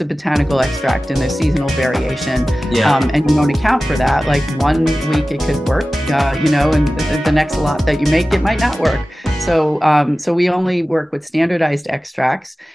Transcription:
0.34 D#2 F#3 C#4 D#4 F#4 A#4, kick, closed hi-hat, cabasa, shaker
0.49 A#3, closed hi-hat, high conga, cabasa
0.62 A#1 C#4 F#4 A#4 C#5 D#5, open hi-hat, shaker
0.76 D#4 C#5, closed hi-hat, cabasa, shaker
0.88 F#4, kick, clap, closed hi-hat, high conga, cabasa, shaker
1.03 F#3, closed hi-hat, cabasa
1.14 A#1 A#3 C#4 D#4 F#4 B4 C#5, open hi-hat, shaker
1.29 C#4, muted clean electric guitar stroke, closed hi-hat, high conga, cabasa, shaker
1.41 D#4, muted clean electric guitar stroke, kick, closed hi-hat, cabasa, shaker
1.55 F#4 C#5, finger snap, closed hi-hat, cabasa
1.67 D#2 F#3 F#4 A#4 C#5 D#5, open hi-hat, low conga, shaker
1.82 A#3, finger snap, closed hi-hat, high conga, cabasa, shaker
1.94 C#4 D#5, muted clean electric guitar stroke, kick, clap, open hi-hat, cabasa, shaker
2.08 D#4 F#4 A#4 C#5 F#5, closed hi-hat, low conga, cabasa
2.21 F#4, open hi-hat, high conga, shaker
2.36 G#1 F#3, closed hi-hat, cabasa, shaker
2.47 F#3 B3 D#4 F#4 B4 A#5, kick, closed hi-hat, cabasa, shaker
2.62 G#3, finger snap, closed hi-hat, high conga, cabasa
2.73 G#2 B3 F#4 G#4 B4 D#5, open hi-hat, shaker
2.89 D#4, closed hi-hat, cabasa, shaker
3.01 F#4 G#4, kick, clap, closed hi-hat, high conga, cabasa, shaker
3.15 F#3, closed hi-hat, cabasa
3.26 D#2 G#3 B3 D#4 F#4 A#5, open hi-hat, shaker
3.41 B3, muted clean electric guitar stroke, closed hi-hat, high conga, cabasa, shaker
3.53 G#1 D#4, muted clean electric guitar stroke, kick, closed hi-hat, cabasa, shaker
3.68 F#4, closed hi-hat, cabasa
3.80 G#1 F#3 F#4 G#4 B4 D#5, open hi-hat, low conga, shaker
3.95 G#3, closed hi-hat, high conga, cabasa, shaker
4.07 B3, muted clean electric guitar stroke, kick, clap, closed hi-hat, cabasa, shaker
4.20 D#4 F#4 G#4 B4 D#5, closed hi-hat, low conga, cabasa
4.34 F#4, open hi-hat, high conga, shaker
4.48 F#3, finger snap, closed hi-hat, cabasa, shaker
4.59 C#2 G#3 B3 E4 G#4 D#5, kick, closed hi-hat, cabasa, shaker
4.73 B3, closed hi-hat, high conga, cabasa
4.85 G#1 C#4 E4 G#4 B4 C#5 D#5, open hi-hat, shaker
5.00 E4 C#5, closed hi-hat, cabasa, shaker
5.13 G#4, kick, clap, closed hi-hat, high conga, cabasa, shaker
5.27 G#3, closed hi-hat, cabasa
5.38 G#1 B3 E4 G#4 B4 D#5, open hi-hat, shaker
5.54 C#4, muted clean electric guitar stroke, closed hi-hat, high conga, cabasa, shaker
5.66 E4 C#5, muted clean electric guitar stroke, kick, closed hi-hat, cabasa, shaker
5.81 G#4, finger snap, closed hi-hat, cabasa
5.92 C#2 G#3 E4 G#4 B4 C#5 D#5, open hi-hat, low conga, shaker
6.06 B3, finger snap, closed hi-hat, high conga, cabasa, shaker
6.19 C#4 E5, kick, clap, open hi-hat, cabasa, shaker
6.33 E4 G#4 B4 C#5, closed hi-hat, low conga, cabasa
6.45 D#4 A#4 B4 C#5, open hi-hat, high conga, shaker
6.60 B1 F#3, closed hi-hat, cabasa, shaker
6.71 F#3 C#4 D#4 F#4 D#5 A#5, kick, closed hi-hat, cabasa, shaker
6.86 A#3, finger snap, closed hi-hat, high conga, cabasa
6.99 F#1 B3 D#4 A#4 B4 D#5, open hi-hat, shaker
7.13 C#4, closed hi-hat, cabasa, shaker
7.25 D#4, kick, clap, closed hi-hat, high conga, cabasa, shaker
7.40 F#3, closed hi-hat, cabasa
7.50 F#1 A#3 C#4 D#4 F#4 A#5, open hi-hat, shaker
7.66 B3, muted clean electric guitar stroke, closed hi-hat, high conga, cabasa, shaker
7.78 B1 C#4, muted clean electric guitar stroke, kick, closed hi-hat, cabasa, shaker
7.93 D#4, closed hi-hat, cabasa
8.05 B1 F#3 D#4 A#4 B4 D#5, open hi-hat, low conga, shaker
8.20 F#3, closed hi-hat, high conga, cabasa, shaker
8.32 C#4, muted clean electric guitar stroke, kick, clap, closed hi-hat, cabasa, shaker
8.46 C#4 D#4 A#4 B4 C#5, closed hi-hat, low conga, cabasa
8.58 C#4, open hi-hat, high conga, shaker
8.73 F#3, finger snap, closed hi-hat, cabasa, shaker
8.83 G#1 F#3 B3 D#4 F#4 G#4 A#4 B4 G#5, kick, snare
9.24 G#1 F#3 B3 D#4 F#4 G#4 A#4 B4 G#5, kick, crash

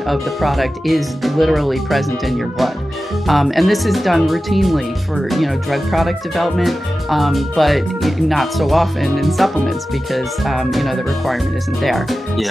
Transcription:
Already playing: G#4
0.05 C#2, muted clean electric guitar stroke
0.19 F4 B4 D#5, muted clean electric guitar stroke, open hi-hat
0.38 C2 G#3 G4, muted clean electric guitar stroke
0.54 C#2 C#4 F4, kick, closed hi-hat
0.87 F4 B4 D#5, muted clean electric guitar stroke, muted picked electric bass stroke, closed hi-hat
1.07 C#3 B3, closed hi-hat
1.21 B3 G4, muted clean electric guitar stroke, snare, clap, closed hi-hat
1.41 C#2 F4 B4 D#5, muted clean electric guitar stroke
1.56 muted clean electric guitar stroke, kick, closed hi-hat
1.75 C#2 G#3 G4, muted clean electric guitar stroke, closed hi-hat
1.90 G#2 G#3, muted clean electric guitar stroke, closed hi-hat
2.09 F4 B4 D#5, muted clean electric guitar stroke
2.24 C#3 G#4, muted clean electric guitar stroke, kick, closed hi-hat
2.42 F3 B4, muted clean electric guitar stroke
2.58 F3, muted picked electric bass stroke, snare, clap, closed hi-hat
2.77 C#2 G4, muted clean electric guitar stroke
2.91 F4 B4 D#5, muted clean electric guitar stroke, open hi-hat
3.10 F1 G#3 G#4, muted clean electric guitar stroke
3.25 F#1 F#3 A#4, kick, closed hi-hat, shaker
3.46 shaker
3.59 E4 A#4 C#5 D#5, muted clean electric guitar stroke, muted picked electric bass stroke, closed hi-hat
3.78 F#2 A#3 G#4, closed hi-hat, shaker
3.93 A#3, muted clean electric guitar stroke, snare, clap, closed hi-hat, shaker
4.12 F#1 E4 A#4 D#5, muted clean electric guitar stroke, shaker
4.28 muted clean electric guitar stroke, closed hi-hat, shaker
4.46 F#1 G#3, muted clean electric guitar stroke, shaker
4.61 C#2 G#3, muted clean electric guitar stroke, kick, closed hi-hat, shaker
4.80 E4 A#4 D#5, muted clean electric guitar stroke, shaker
4.95 F#2, muted clean electric guitar stroke, kick, closed hi-hat
5.14 F#3, muted clean electric guitar stroke, shaker
5.29 F#3 C#5, muted picked electric bass stroke, snare, clap, closed hi-hat, shaker
5.49 F#1, muted clean electric guitar stroke, shaker
5.54 A#4
5.63 E4 A#4 D#5, muted clean electric guitar stroke, open hi-hat, shaker
5.76 C#5
5.82 F1 G#3, muted clean electric guitar stroke, shaker
5.97 F#1 F#3 E5, kick, closed hi-hat, shaker
6.17 shaker
6.21 C#5
6.31 E4 A#4 D#5, muted clean electric guitar stroke, muted picked electric bass stroke, closed hi-hat, shaker
6.44 A#4
6.50 F#2 A#3, shaker
6.65 A#3, muted clean electric guitar stroke, snare, clap, closed hi-hat, shaker
6.84 F#1 E4 A#4 D#5, muted clean electric guitar stroke, shaker
6.99 muted clean electric guitar stroke, kick, closed hi-hat, shaker
7.18 F#1 G#3, muted clean electric guitar stroke, closed hi-hat, shaker
7.33 C#2 G#3, muted clean electric guitar stroke, closed hi-hat, shaker
7.52 E4 A#4 D#5, muted clean electric guitar stroke, shaker
7.67 F#2, muted clean electric guitar stroke, kick, closed hi-hat, shaker
7.86 F#3, muted clean electric guitar stroke, shaker
8.01 F#2 F#3, snare, clap, closed hi-hat, shaker
8.20 E2, muted clean electric guitar stroke, shaker
8.35 E4 A#4 D#5, muted clean electric guitar stroke, open hi-hat, shaker
8.54 F1 G#3, muted clean electric guitar stroke, shaker
8.69 F#1, kick, crash, shaker
8.88 muted clean electric guitar stroke, shaker
9.03 A#3 E4 F#4 A#4 D#5, closed hi-hat, shaker
9.22 F#1 F#3, closed hi-hat, shaker
9.37 G#4, muted picked electric bass stroke, muted clean electric guitar stroke, snare, clap, closed hi-hat, shaker
9.56 F#2 G#3 E4 A#4 D#5, shaker
9.71 A#4, muted clean electric guitar stroke, closed hi-hat, shaker
9.89 C#2 A#3, muted clean electric guitar stroke, closed hi-hat, shaker
10.04 A#4, muted clean electric guitar stroke, closed hi-hat, shaker
10.23 E4 A#4 D#5, muted picked electric bass stroke, shaker
10.38 C#2 G#3 C#5, muted clean electric guitar stroke, kick, closed hi-hat, shaker
10.57 muted clean electric guitar stroke, shaker
10.72 A#1, muted clean electric guitar stroke, snare, clap, closed hi-hat, shaker
10.91 F#3, muted clean electric guitar stroke, shaker
11.06 F1 A#3 E4 A#4 C#5 D#5, open hi-hat
11.25 muted clean electric guitar stroke, shaker
11.39 F#1 C#5, kick, closed hi-hat, shaker
11.59 muted clean electric guitar stroke, shaker
11.73 A#3 E4 F#4 A#4 D#5, closed hi-hat, shaker
11.93 A#1 F#3, closed hi-hat, shaker
12.07 G#4, muted clean electric guitar stroke, muted picked electric bass stroke, snare, clap, closed hi-hat, shaker
12.26 F#1 G#3 E4 A#4 D#5, shaker

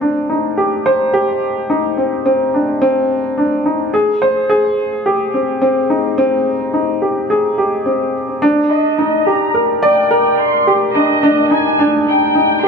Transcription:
Already playing: C4
0.01 D4
0.30 D#4
0.58 G4
0.86 C5
1.13 G4
1.70 D#4
1.97 C4
2.26 C4
2.54 D4
2.82 C4
3.38 D4
3.66 D#4
3.94 G#4
4.22 C5
4.49 G#4
5.06 G4
5.34 C4
5.62 C4
5.90 D#4
6.18 C4
6.74 D#4
7.02 G4
7.30 G#4
7.58 G4
7.86 C4
8.42 D4
8.70 D#5
8.98 D#4
9.26 G4 A#5
9.54 A#4
9.83 D5 G5
10.11 A#4
10.38 C6
10.67 G4
10.94 D4 D#5
11.23 D4
11.51 D#4 G#5
11.79 D4
12.07 G5
12.35 D#4
12.63 G4 C6

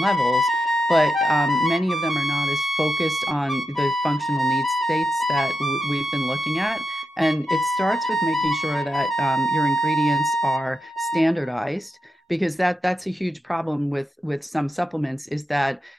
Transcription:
0.05 B5
0.16 B5
0.32 B5
0.48 A#5
0.66 A#5
0.90 B5
1.07 A#5
1.15 G5
1.22 A#5
1.48 B5
1.65 C#6
1.89 D6
2.09 C#6
3.49 C#6 D6
3.76 B5
4.20 A#5
4.38 A#5
4.64 B5
4.82 A#5
5.21 B5
5.37 C#6
5.62 D6
5.81 C#6
7.21 C#6
7.48 B5
7.90 A#5
8.03 B5
8.09 A#5
8.33 B5
8.51 C#6
8.74 A#5
8.93 B5
9.09 A#5
10.97 A#5

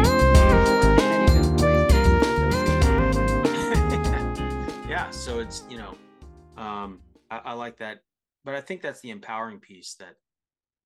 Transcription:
Already playing: G#3 C4 D4 F4
0.04 C5, muted clean electric guitar stroke, closed hi-hat, high conga, low conga, triangle
0.19 C2, muted clean electric guitar stroke, closed hi-hat, muted triangle
0.34 F1 G#3 C4 D#4 F4 G4, kick, closed hi-hat, muted triangle
0.42 G4
0.49 A#4, closed hi-hat, high conga, muted triangle
0.66 closed hi-hat, triangle
0.81 G#1, muted clean electric guitar stroke, closed hi-hat, muted triangle
0.96 G#3 D#4 G#4 C5, snare, muted triangle
1.12 closed hi-hat, muted triangle
1.27 D#2 A#3 D4 F4 G4, muted clean electric guitar stroke, kick, closed hi-hat, muted conga, high conga, low conga, triangle
1.43 muted clean electric guitar stroke, closed hi-hat, muted triangle
1.58 D5, closed hi-hat, muted conga, low conga, muted triangle
1.74 muted clean electric guitar stroke, muted triangle
1.89 G3 D4 F4 A#4, muted fingered electric bass stroke, kick, snare, closed hi-hat, muted conga, high conga, triangle
2.04 F2, muted clean electric guitar stroke, kick, closed hi-hat, muted triangle
2.19 muted clean electric guitar stroke, muted fingered electric bass stroke, snare, muted triangle
2.35 D2, muted clean electric guitar stroke, closed hi-hat, muted triangle
2.50 G3 D4 G4, closed hi-hat, muted conga, high conga, low conga, triangle
2.54 C5
2.66 D#2 G3 D4 G4, snare, closed hi-hat, muted triangle
2.81 G#1 A#3 C4 D4 F#4 G4 A#4, kick, closed hi-hat, muted conga
2.90 G4
2.98 C5, high conga
3.12 C5, closed hi-hat, muted conga
3.27 muted clean electric guitar stroke, closed hi-hat
3.43 C4 D4 G4 A#4, snare, muted conga
3.62 muted fingered electric bass stroke
3.74 D#2 G#4, muted clean electric guitar stroke, kick, closed hi-hat, muted conga, high conga, low conga
3.90 muted clean electric guitar stroke, closed hi-hat
4.04 A#1 G#3 C4 D4 D#4, kick, closed hi-hat, low conga
4.13 F4
4.20 muted clean electric guitar stroke, closed hi-hat
4.35 C4 D4 G#4, closed hi-hat, muted conga, high conga
4.39 C2
4.50 muted clean electric guitar stroke, closed hi-hat
4.67 muted clean electric guitar stroke, muted fingered electric bass stroke, snare, muted conga
4.82 A#1 C4 D4 G#4, closed hi-hat
4.98 C5, muted clean electric guitar stroke, closed hi-hat, muted conga, high conga, low conga
5.13 C2, muted clean electric guitar stroke, closed hi-hat
5.28 F1 G#3 C4 D#4 G4 A#4 G5, kick, closed hi-hat
5.43 closed hi-hat, high conga
5.59 G#4, muted fingered electric bass stroke, closed hi-hat, muted conga
5.76 G#1, muted clean electric guitar stroke, closed hi-hat
5.91 G#3 D#4 G4 G#4, snare, muted conga
6.21 D#2 A#3 D4 F4 G4, muted clean electric guitar stroke, kick, closed hi-hat, muted conga, high conga, low conga
6.37 muted clean electric guitar stroke, closed hi-hat
6.52 closed hi-hat, muted conga, low conga
6.67 muted clean electric guitar stroke, closed hi-hat
6.82 G3 D4 F4, muted fingered electric bass stroke, kick, closed hi-hat, muted conga, high conga
6.97 F2, muted clean electric guitar stroke, kick, closed hi-hat
7.14 muted clean electric guitar stroke, muted fingered electric bass stroke, snare, muted conga
7.30 D2, muted clean electric guitar stroke, closed hi-hat
7.44 G3 D4 G4, open hi-hat, high conga, low conga
7.60 A#1 G3 D4 G4, closed hi-hat

